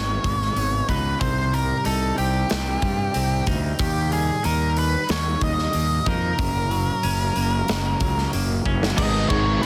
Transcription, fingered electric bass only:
0.00 0.17 G#1 medium
0.24 0.49 G#1 medium
0.56 0.81 G#1 medium
0.89 1.14 C#2 medium
1.22 1.71 C2 medium
1.86 2.11 C2 medium
2.18 2.43 C2 medium
2.51 2.76 C2 medium
2.82 3.07 G2 medium
3.15 3.40 C2 medium
3.47 3.72 D2 medium
3.80 4.30 D#2 medium
4.45 4.95 D#2 medium
5.09 5.35 D#2 medium
5.42 5.67 D#2 medium
5.74 5.99 D#2 medium
6.07 6.32 F2 medium
6.39 6.89 F#1 medium
7.04 7.29 F#1 medium
7.36 7.61 F#1 medium
7.69 7.94 F#1 medium
8.01 8.26 C#2 medium
8.34 8.59 F#1 medium
8.66 8.91 F#1 medium
8.98 9.25 G#1 medium
9.31 9.58 G#1 medium

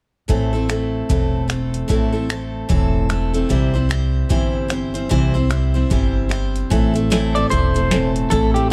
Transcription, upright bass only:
0.29 1.01 A1 medium
1.10 1.81 E1 medium
1.90 2.61 A1 medium
2.70 3.42 E1 medium
3.50 4.22 C2 medium
4.30 5.02 G1 medium
5.11 5.83 C2 medium
5.91 6.63 G1 medium
6.71 7.43 A1 medium
7.52 8.23 E1 medium
8.32 8.72 A1 medium

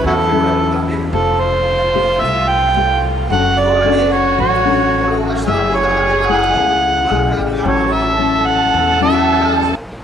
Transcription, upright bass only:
0.04 1.09 E2 medium
1.13 2.17 F1 loud
2.21 3.26 C2 medium
3.30 4.35 F#1 medium
4.39 5.43 A1 loud
5.47 6.52 F#1 loud
6.56 7.07 C#2 medium
7.11 7.35 B1 medium
7.38 7.62 A1 medium
7.65 8.70 A1 medium
8.74 9.76 E2 medium

